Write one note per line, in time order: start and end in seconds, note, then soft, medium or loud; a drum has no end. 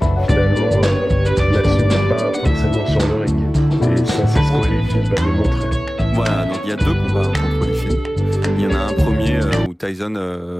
0.00 0.24 F#1 loud
0.00 0.28 A3 medium
0.00 0.31 A3 medium
0.00 0.28 D4 medium
0.00 0.32 F#4 medium
0.00 0.29 F#4 medium
0.00 0.31 A4 medium
0.00 0.30 A4 medium
0.00 0.16 B4 medium
0.00 0.30 D5 medium
0.00 0.16 E5 medium
0.00 0.16 F#5 medium
0.00 0.31 A5 medium
0.00 0.27 B5 medium
0.00 kick loud
0.00 shaker medium
0.16 0.43 C#5 medium
0.16 0.42 F#5 medium
0.27 0.51 G1 loud
0.27 0.54 G3 medium
0.27 0.50 B3 medium
0.27 0.50 D4 medium
0.27 0.55 D4 medium
0.27 0.50 G4 medium
0.27 0.57 G4 medium
0.27 0.57 B4 medium
0.27 0.83 D5 medium
0.27 0.51 D5 medium
0.27 kick loud
0.27 shaker medium
0.55 0.71 G3 medium
0.55 0.63 A#3 medium
0.55 1.38 D4 medium
0.55 0.71 D4 medium
0.55 1.39 G4 medium
0.55 0.71 G4 medium
0.55 1.39 B4 medium
0.55 0.69 B4 medium
0.55 shaker medium
0.61 1.41 B3 medium
0.70 0.93 G1 medium
0.70 0.83 D4 soft
0.70 0.83 G4 soft
0.70 0.83 B4 soft
0.70 shaker medium
0.83 1.25 G3 medium
0.83 1.26 D4 medium
0.83 1.26 G4 medium
0.83 1.24 B4 medium
0.83 1.27 C#5 loud
0.83 snare loud
0.83 clap medium
0.83 shaker medium
1.10 1.33 G1 loud
1.10 kick medium
1.10 shaker soft
1.25 1.39 D4 soft
1.25 1.39 G4 medium
1.25 1.38 B4 medium
1.25 shaker soft
1.37 1.60 F#1 medium
1.37 1.53 G3 medium
1.37 1.54 D4 medium
1.37 1.53 G4 medium
1.37 1.92 D5 medium
1.37 kick medium
1.37 clap medium
1.37 shaker medium
1.42 1.51 B4 medium
1.52 1.64 D4 soft
1.52 1.65 G4 soft
1.52 1.65 B4 medium
1.52 snare soft
1.63 2.09 G1 medium
1.63 1.80 G3 medium
1.63 1.71 A#3 medium
1.63 2.27 D4 medium
1.63 1.80 D4 medium
1.63 2.27 G4 medium
1.63 1.79 G4 medium
1.63 2.28 D5 medium
1.63 kick medium
1.63 shaker soft
1.68 2.30 B3 medium
1.68 1.78 B4 medium
1.79 1.90 D4 soft
1.79 1.91 G4 medium
1.79 1.92 B4 medium
1.79 shaker medium
1.90 2.17 G3 loud
1.90 2.18 D4 medium
1.90 2.19 G4 loud
1.90 2.19 B4 loud
1.90 2.32 D5 medium
1.90 snare loud
1.90 clap medium
1.90 shaker medium
2.18 2.34 G3 medium
2.18 2.34 D4 medium
2.18 2.33 G4 medium
2.18 2.32 B4 medium
2.18 shaker medium
2.33 2.47 D4 soft
2.33 2.46 G4 soft
2.33 2.46 B4 soft
2.33 2.46 F#5 medium
2.33 shaker medium
2.45 2.68 D2 loud
2.45 2.73 D3 medium
2.45 2.67 A3 medium
2.45 2.72 A3 medium
2.45 2.67 E4 medium
2.45 2.73 E4 medium
2.45 2.67 F#4 medium
2.45 2.74 F#4 medium
2.45 2.74 A4 medium
2.45 2.68 D5 medium
2.45 2.97 E5 medium
2.45 kick loud
2.45 shaker medium
2.71 3.55 A3 medium
2.71 2.88 A3 medium
2.71 3.55 E4 medium
2.71 2.89 E4 medium
2.71 3.56 F#4 medium
2.71 2.89 F#4 medium
2.71 3.56 D5 medium
2.71 shaker medium
2.76 2.87 A4 medium
2.88 3.10 D2 medium
2.88 3.01 E4 soft
2.88 3.01 F#4 soft
2.88 3.01 A4 soft
3.00 3.43 D3 medium
3.00 3.43 A3 medium
3.00 3.43 E4 medium
3.00 3.43 F#4 medium
3.00 3.41 A4 medium
3.00 snare loud
3.00 clap medium
3.00 shaker medium
3.27 3.50 D2 medium
3.27 shaker soft
3.42 3.55 E4 medium
3.42 3.56 F#4 medium
3.42 3.55 A4 medium
3.54 3.77 D3 medium
3.54 3.69 A3 medium
3.54 3.70 E4 medium
3.54 3.70 F#4 medium
3.54 3.69 A4 medium
3.54 kick medium
3.54 clap medium
3.54 shaker medium
3.70 3.82 E4 medium
3.70 3.83 F#4 medium
3.70 3.82 A4 medium
3.70 snare soft
3.80 4.04 B2 medium
3.80 4.43 A3 medium
3.80 3.97 A3 medium
3.80 4.44 E4 medium
3.80 3.98 E4 medium
3.80 4.44 F#4 medium
3.80 4.45 D5 loud
3.80 4.07 E5 medium
3.80 shaker soft
3.84 3.97 F#4 medium
3.84 3.96 A4 medium
3.97 4.10 E4 soft
3.97 4.10 F#4 medium
3.97 4.09 A4 medium
3.97 shaker soft
4.08 4.36 D3 loud
4.08 4.35 A3 medium
4.08 4.36 E4 loud
4.08 4.37 F#4 loud
4.08 4.37 A4 loud
4.08 4.34 F#5 medium
4.08 muted fingered electric bass stroke soft
4.08 snare loud
4.08 clap medium
4.08 shaker medium
4.24 4.34 A2 loud
4.35 4.58 D3 medium
4.35 4.63 A3 medium
4.35 4.64 E4 medium
4.35 4.64 F#4 medium
4.35 5.17 B4 medium
4.35 4.61 A5 medium
4.35 kick loud
4.35 shaker medium
4.39 4.65 A4 medium
4.63 4.85 A1 medium
4.63 4.91 A2 medium
4.63 4.91 E3 medium
4.63 4.88 B3 medium
4.63 4.90 C#4 medium
4.63 4.91 E4 medium
4.63 4.92 A4 medium
4.63 kick loud
4.63 shaker medium
4.89 5.13 A1 medium
4.89 5.17 B3 medium
4.89 5.17 C#4 medium
4.89 5.17 E4 medium
4.89 5.18 A4 medium
4.89 shaker soft
5.05 shaker soft
5.17 5.40 E2 medium
5.17 5.45 A2 medium
5.17 5.45 E3 medium
5.17 5.43 B3 medium
5.17 5.44 C#4 medium
5.17 5.45 E4 medium
5.17 5.46 A4 medium
5.17 5.68 C#5 medium
5.17 finger snap loud
5.17 clap medium
5.17 shaker medium
5.44 5.79 B1 medium
5.44 5.59 B3 soft
5.44 5.59 C#4 medium
5.44 5.59 E4 medium
5.44 5.57 A4 medium
5.44 kick medium
5.44 shaker soft
5.58 5.97 B3 soft
5.58 5.98 C#4 soft
5.58 5.99 E4 medium
5.58 5.98 A4 soft
5.58 shaker soft
5.72 6.00 C#5 medium
5.72 kick medium
5.72 shaker medium
5.88 finger snap soft
5.98 6.44 A1 medium
5.98 6.14 B3 medium
5.98 6.14 C#4 medium
5.98 6.14 E4 medium
5.98 6.13 A4 medium
5.98 6.55 E5 loud
5.98 kick medium
5.98 shaker soft
6.14 6.26 B3 soft
6.14 6.26 C#4 soft
6.14 6.27 E4 soft
6.14 6.26 A4 soft
6.14 shaker soft
6.26 6.54 A2 medium
6.26 6.54 E3 medium
6.26 6.51 B3 medium
6.26 6.53 C#4 medium
6.26 6.54 E4 medium
6.26 6.55 A4 medium
6.26 finger snap loud
6.26 clap medium
6.26 shaker medium
6.52 6.68 B3 soft
6.52 6.69 C#4 medium
6.52 6.69 E4 soft
6.52 6.59 C#5 medium
6.52 shaker medium
6.56 6.67 A4 soft
6.68 6.80 B3 soft
6.68 6.81 C#4 soft
6.68 6.81 E4 soft
6.68 6.81 A4 soft
6.68 shaker medium
6.79 7.03 G1 medium
6.79 7.08 G3 medium
6.79 7.06 B3 medium
6.79 7.08 D4 medium
6.79 7.09 G4 medium
6.79 7.09 A4 medium
6.79 7.36 B4 medium
6.79 kick loud
6.79 shaker medium
7.07 7.30 G1 medium
7.07 7.34 B3 medium
7.07 7.35 D4 medium
7.07 7.35 G4 medium
7.07 7.36 A4 medium
7.07 shaker soft
7.23 shaker soft
7.34 7.63 D2 medium
7.34 7.62 G3 medium
7.34 7.61 B3 medium
7.34 7.62 D4 medium
7.34 7.63 G4 medium
7.34 8.75 A4 medium
7.34 7.63 A4 medium
7.34 finger snap loud
7.34 clap medium
7.34 shaker medium
7.62 7.97 B1 medium
7.62 7.77 B3 medium
7.62 7.78 D4 medium
7.62 7.78 G4 medium
7.62 7.76 A4 medium
7.62 kick medium
7.62 shaker soft
7.77 8.16 D4 soft
7.77 8.17 G4 soft
7.77 8.17 A4 soft
7.77 shaker soft
7.90 kick medium
7.90 shaker medium
8.05 finger snap soft
8.16 8.61 G1 medium
8.16 8.31 B3 medium
8.16 8.32 D4 medium
8.16 8.32 G4 medium
8.16 8.30 A4 medium
8.16 shaker soft
8.31 8.44 D4 soft
8.31 8.44 G4 medium
8.31 8.44 A4 medium
8.31 shaker soft
8.43 8.71 G3 medium
8.43 8.69 B3 loud
8.43 8.70 D4 loud
8.43 8.71 G4 medium
8.43 8.72 A4 loud
8.43 finger snap loud
8.43 clap medium
8.43 shaker medium
8.70 8.86 B3 medium
8.70 8.86 D4 medium
8.70 8.86 G4 medium
8.70 8.84 A4 soft
8.70 9.51 C#5 medium
8.70 kick medium
8.70 shaker medium
8.86 8.99 D4 soft
8.86 8.99 G4 soft
8.86 8.98 A4 medium
8.86 shaker medium
8.99 9.21 D2 loud
8.99 9.26 D3 medium
8.99 9.26 F#3 medium
8.99 9.24 A3 medium
8.99 9.26 D4 medium
8.99 9.27 E4 medium
8.99 9.27 A4 medium
8.99 kick loud
8.99 shaker medium
9.25 9.48 D2 medium
9.25 9.52 A3 medium
9.25 9.53 D4 medium
9.25 9.53 E4 medium
9.25 shaker medium
9.29 9.53 A4 medium
9.41 shaker soft
9.51 9.66 A1 medium
9.51 9.66 D3 medium
9.51 9.66 F#3 medium
9.51 9.66 A3 medium
9.51 9.66 D4 medium
9.51 9.66 E4 medium
9.51 9.66 A4 medium
9.51 9.66 D5 loud
9.51 finger snap loud
9.51 clap medium
9.51 shaker medium